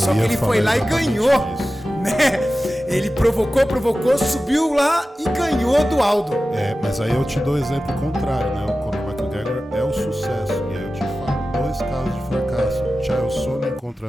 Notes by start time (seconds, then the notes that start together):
Already playing: G1
0.01 D3 F3 G3 A#3 D4 G4 F5 G5, high bongo, high conga
0.28 A#3 A#4 D5, high bongo, high conga
0.54 high bongo, high conga
0.80 D2 G3 G4 F5 G5, high bongo, high conga
1.06 A#3 A#4 D5, muted nylon-string guitar stroke, high bongo, high conga
1.32 F3 A#3 D4 G4 A#4 D5 G5, high conga
1.58 C2 F3 A#3 D4 G4, high bongo, low bongo, high conga
1.84 F3 G3 A#3 D4 G4 G5, high bongo, high conga
2.10 C3 D#3 A#3 C4 G4 D#5, high bongo, high conga
2.37 A#3 A#4 C5, high bongo, high conga
2.65 high bongo, high conga
2.90 C2 A#3 A#4 C5, high bongo, high conga, low conga
3.16 A#4, muted nylon-string guitar stroke, high bongo, high conga, low conga
3.42 D#3 A#3 C4 G4 A#4 C5, high conga
3.69 D2 D#3 A#3 C4 G4, high bongo, low bongo, high conga
3.94 D#3 F#3 A#3 C4 F#4 G4 A4 F#5, high bongo
4.20 D2 F#3 A3 D4 F#4 A4 D5 F#5, low bongo, high conga
5.25 D2 F#3 A3 D4 F#4 A4 D5 F#5, low bongo, high conga
5.51 D2 F#3 A3 D4 F#4 A4 D5 F#5, low bongo, high conga
5.77 D2 F#3 A3 D4 F#4 A4 D5 F#5, low bongo, high conga
6.31 D3 F3 A#3 D4 G4 A#4 A#5, cowbell, high conga
6.57 G4 G5 G6, high conga
6.82 D3 F3 A#3 D4 G4 D5, cowbell, high conga
7.09 F1 C4 C5 F5 C6, cowbell, high conga, low conga
7.35 muted nylon-string guitar stroke, cowbell, high conga, low conga
7.61 F3 F4 F5, high conga
7.87 C2 F3 A3 C4 F4 F5, cowbell, high conga
8.13 F3 G3 A3 C4 F4 G4 G5, cowbell, high conga
8.40 C3 D#3 G3 G4 D#5, cowbell, high conga
8.66 D#5, high conga
8.92 C3 D#3 G3 D4 G4 G5, cowbell, high conga
9.18 D2 D5, high conga
9.45 D4 D5 D6, muted nylon-string guitar stroke, cowbell, high conga
9.71 A3 A4 C5 A5, high conga
9.96 G1 D3 A3 C4 F#4 A4, cowbell, high conga
10.23 A3 C4 F#4 G4 G5 G6, cowbell
10.49 D3 F3 A#3 D4 G4 A#4 D5 A#5, cowbell, high conga
10.75 G4 G5 G6, high conga
11.01 D3 F3 A#3 D4 G4 F5, cowbell, high conga
11.27 F1 C4 C5 G5 C6, cowbell, high conga, low conga
11.53 F5, muted nylon-string guitar stroke, cowbell, high conga, low conga
11.79 F3 F4 D5 F5, high conga
12.05 C2 F3 A3 C4 F4, cowbell, high conga
12.31 F3 G3 A3 C4 F4 G4 C5 G5, cowbell, high conga
12.57 C3 D#3 G3 G4 C5 D#5, cowbell, high conga
12.84 A#4, high conga
13.09 C3 D#3 G3 D4 G4 C5 G5, cowbell, high conga
13.36 D2 D5, high conga
13.62 D4 D5 D6, muted nylon-string guitar stroke, cowbell, high conga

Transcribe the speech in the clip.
só que ele foi lá e ganhou. Né? Ele provocou, provocou, subiu lá e ganhou do Aldo. É, mas aí eu te dou exemplo contrário, né? O Conor McGregor é o sucesso. E aí eu te falo dois casos de fracasso. Charles Sonnen contra